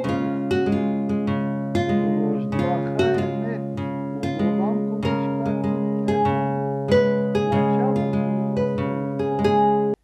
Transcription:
0.04 1.27 C#3 medium
0.04 0.66 G#3 soft
0.09 0.49 F4 medium
0.51 0.68 F#4 medium
0.66 1.09 G#3 medium
0.72 1.74 F4 medium
1.09 1.89 G#3 soft
1.27 2.52 C#3 medium
1.75 2.35 F4 medium
1.89 3.14 G#3 medium
2.52 3.77 C#3 medium
2.59 2.98 F4 medium
2.99 3.17 F#4 medium
3.14 4.39 G#3 medium
3.14 4.21 F4 medium
3.77 5.02 C#3 medium
4.23 4.84 F4 medium
4.39 5.45 G#3 medium
5.03 6.25 C#3 medium
5.03 6.08 A#4 medium
5.46 5.63 G#3 soft
5.64 6.87 G#3 medium
6.08 6.89 G#4 medium
6.25 7.48 C#3 medium
6.88 7.51 G#3 medium
6.88 7.33 B4 medium
7.35 7.95 G#4 medium
7.52 8.76 C#3 medium
7.52 8.12 G#3 medium
7.96 8.56 F4 medium
8.13 9.38 G#3 medium
8.57 9.94 B4 soft
8.78 9.94 C#3 medium
9.19 9.39 G#4 soft
9.39 9.94 G#3 medium
9.44 9.94 G#4 medium

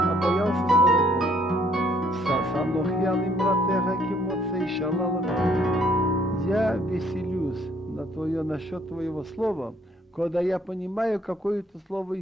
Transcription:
0.00 2.32 F#2 medium
0.00 1.48 F#3 soft
0.00 1.28 G#3 soft
0.00 0.33 B3 soft
0.00 1.88 C#4 soft
0.00 0.69 E4 soft
0.00 0.22 G#4 soft
0.00 2.32 E5 medium
0.00 3.29 F#5 medium
0.00 2.49 G#5 medium
0.00 0.68 B5 medium
0.00 0.20 C#6 medium
0.00 2.31 E6 medium
0.00 3.28 F#6 medium
0.00 2.47 G#6 medium
0.00 0.88 B6 loud
0.00 0.51 C#7 loud
0.21 0.97 G#4 soft
0.21 1.73 C#5 medium
0.21 1.72 C#6 medium
0.46 1.74 B3 soft
0.69 1.21 E4 soft
0.69 3.39 B4 soft
0.69 3.38 B5 medium
0.87 2.33 A#4 soft
0.87 2.32 A#5 medium
0.98 3.39 G#4 soft
1.21 2.01 E4 soft
1.21 5.11 D#5 soft
1.21 2.10 D#6 medium
1.49 2.83 F#3 soft
1.73 3.69 B3 soft
1.73 2.25 C#5 soft
1.73 2.24 C#6 medium
2.02 2.33 E4 soft
2.26 5.26 B1 soft
2.26 6.16 C#5 soft
2.26 6.16 C#6 medium
2.55 3.12 D#4 soft
2.84 4.90 F#3 soft
3.13 3.99 D#4 soft
3.39 4.29 G#4 soft
3.39 7.30 B4 soft
3.39 5.80 B5 soft
3.70 5.22 B3 soft
4.00 4.59 D#4 soft
4.30 5.89 G#4 soft
4.60 5.54 D#4 soft
4.92 5.44 F#3 soft
5.23 5.53 B3 soft
5.28 9.47 B1 soft
5.37 9.56 F#2 soft
5.45 9.65 F#3 soft
5.54 9.74 B3 soft
5.54 5.72 D#4 soft
5.64 9.84 C#4 soft
5.73 9.93 D#4 soft
5.81 10.00 B5 soft

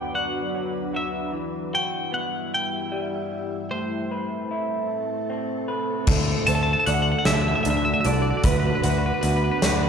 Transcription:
0.00 1.33 D2 medium
0.00 0.94 D3 soft
0.00 1.32 F#3 medium
0.00 2.12 B3 soft
0.00 1.29 D4 medium
0.00 0.13 F#4 soft
0.00 1.32 B4 medium
0.00 0.15 G5 soft
0.15 0.92 F#4 soft
0.15 0.90 F#5 medium
0.55 1.34 F#3 soft
0.93 1.34 F#4 soft
0.93 1.32 E5 soft
1.32 3.31 E3 soft
1.32 3.69 G3 medium
1.32 3.69 E4 medium
1.32 3.69 E5 medium
1.73 3.71 F#4 soft
1.73 2.11 G5 medium
2.12 3.71 B3 soft
2.12 2.50 F#5 medium
2.54 3.68 G5 medium
2.92 3.71 G3 soft
3.70 5.69 A2 soft
3.70 6.05 A3 medium
3.70 6.05 C4 medium
3.70 6.05 A4 medium
3.70 5.25 C5 medium
4.11 5.67 B4 soft
4.51 6.09 E4 soft
5.30 6.08 C4 soft
5.68 6.08 B4 soft
6.07 6.34 D2 medium
6.07 8.05 D3 medium
6.07 8.41 D3 medium
6.07 8.43 A3 medium
6.07 9.88 F#4 medium
6.07 6.48 A4 medium
6.07 kick medium
6.07 crash medium
6.47 6.74 D2 medium
6.47 7.25 A4 medium
6.47 6.87 C5 medium
6.47 6.55 A5 medium
6.47 closed hi-hat medium
6.55 6.62 A5 medium
6.63 6.71 A5 medium
6.73 6.79 A5 medium
6.79 6.86 A5 medium
6.86 7.13 D2 medium
6.86 8.83 F#4 medium
6.86 7.27 D5 medium
6.86 6.94 F#5 medium
6.86 closed hi-hat medium
6.94 7.02 F#5 medium
7.02 7.10 F#5 medium
7.12 7.18 F#5 medium
7.19 7.26 F#5 medium
7.25 7.53 D2 medium
7.25 8.03 A4 medium
7.25 7.33 E5 medium
7.25 8.06 E5 medium
7.25 snare medium
7.25 closed hi-hat medium
7.34 7.41 E5 medium
7.41 7.48 E5 medium
7.48 7.55 E5 medium
7.55 7.63 E5 medium
7.63 7.92 D2 medium
7.63 8.45 D4 medium
7.63 7.70 E5 medium
7.63 closed hi-hat medium
7.70 7.77 E5 medium
7.77 7.84 E5 medium
7.85 7.92 E5 medium
7.94 8.00 E5 soft
8.01 8.44 A4 medium
8.01 8.08 E5 medium
8.01 closed hi-hat medium
8.05 8.31 C2 medium
8.05 8.13 D5 medium
8.05 8.45 D5 medium
8.13 8.21 D5 medium
8.22 8.30 D5 medium
8.30 8.37 D5 medium
8.37 8.44 D5 medium
8.42 8.70 D2 medium
8.42 9.88 D3 medium
8.42 9.88 B3 medium
8.42 8.52 B4 medium
8.42 8.83 B4 medium
8.42 kick medium
8.42 closed hi-hat medium
8.52 8.59 B4 soft
8.60 8.66 B4 medium
8.67 8.74 B4 soft
8.75 8.82 B4 medium
8.82 9.11 D2 medium
8.82 9.61 F#4 medium
8.82 8.90 B4 soft
8.82 9.63 B4 medium
8.82 closed hi-hat medium
8.90 8.98 B4 medium
8.98 9.06 B4 medium
9.06 9.14 B4 medium
9.14 9.21 B4 soft
9.21 9.49 D2 medium
9.21 9.88 B3 medium
9.21 9.28 B4 medium
9.21 closed hi-hat medium
9.29 9.36 B4 soft
9.37 9.44 B4 medium
9.44 9.51 B4 soft
9.51 9.59 B4 medium
9.59 9.88 D2 medium
9.59 9.88 F#4 medium
9.59 9.66 B4 soft
9.59 9.88 D5 medium
9.59 snare loud
9.59 closed hi-hat medium
9.67 9.74 B4 medium
9.76 9.82 B4 soft
9.83 9.88 B4 medium

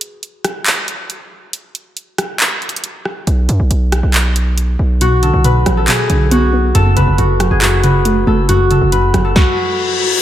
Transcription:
0.00 0.11 G#4 medium
0.00 closed hi-hat medium
0.23 closed hi-hat medium
0.44 cross-stick medium
0.44 closed hi-hat medium
0.66 clap loud
0.66 closed hi-hat medium
0.88 closed hi-hat medium
1.10 closed hi-hat medium
1.53 closed hi-hat medium
1.75 closed hi-hat medium
1.97 closed hi-hat medium
2.18 cross-stick medium
2.18 closed hi-hat medium
2.40 clap loud
2.40 closed hi-hat medium
2.62 closed hi-hat soft
2.69 closed hi-hat medium
2.76 closed hi-hat medium
2.84 closed hi-hat medium
3.05 cross-stick medium
3.27 3.48 B1 loud
3.27 closed hi-hat medium
3.49 3.59 F#2 loud
3.49 closed hi-hat medium
3.60 3.70 B1 loud
3.71 4.02 B1 loud
3.71 closed hi-hat medium
3.92 cross-stick medium
3.92 closed hi-hat medium
4.03 4.76 B1 loud
4.14 clap loud
4.14 closed hi-hat medium
4.36 closed hi-hat medium
4.58 closed hi-hat medium
4.79 5.31 B1 loud
5.01 5.43 B2 medium
5.01 6.31 F#4 loud
5.01 closed hi-hat medium
5.23 6.08 D3 medium
5.23 5.77 A4 medium
5.23 closed hi-hat medium
5.34 5.65 B1 loud
5.44 5.87 B2 medium
5.44 6.96 B4 medium
5.44 closed hi-hat medium
5.66 5.87 A1 loud
5.66 6.75 F#3 loud
5.66 cross-stick medium
5.66 closed hi-hat medium
5.77 5.94 A4 medium
5.88 6.75 B2 medium
5.88 6.81 G#4 medium
5.88 clap loud
5.88 closed hi-hat medium
6.10 6.72 B1 loud
6.10 6.75 D3 medium
6.10 closed hi-hat medium
6.31 6.52 B3 loud
6.31 7.18 F#4 medium
6.31 closed hi-hat medium
6.53 6.75 B3 medium
6.75 6.96 F#1 loud
6.75 7.17 F#2 loud
6.75 7.57 A4 loud
6.75 closed hi-hat medium
6.96 7.07 F#1 loud
6.96 7.82 C#3 medium
6.96 7.83 B4 medium
6.96 closed hi-hat medium
7.07 7.18 F#1 loud
7.18 7.50 F#1 loud
7.18 7.60 F#2 medium
7.18 7.61 F#4 medium
7.18 closed hi-hat medium
7.40 8.49 F#3 medium
7.40 cross-stick medium
7.40 closed hi-hat medium
7.51 8.24 F#1 loud
7.51 8.33 G#4 medium
7.62 8.48 F#2 medium
7.62 8.48 F#4 medium
7.62 clap loud
7.62 closed hi-hat medium
7.83 8.70 C#3 medium
7.83 8.92 B4 medium
7.83 closed hi-hat medium
8.05 8.26 A3 loud
8.05 closed hi-hat medium
8.27 8.79 F#1 loud
8.27 9.36 A3 medium
8.27 8.71 A4 medium
8.49 8.91 F#2 medium
8.49 9.36 F#4 loud
8.49 closed hi-hat medium
8.71 9.79 C#3 medium
8.71 9.24 A4 medium
8.71 closed hi-hat medium
8.81 9.13 F#1 loud
8.92 10.01 F#2 medium
8.92 10.21 B4 medium
8.92 closed hi-hat medium
9.14 9.35 F#1 loud
9.14 10.21 F#3 medium
9.14 cross-stick medium
9.14 closed hi-hat medium
9.25 10.21 A4 medium
9.36 10.21 F#4 medium
9.36 kick loud
9.36 snare medium
9.36 reverse cymbal medium

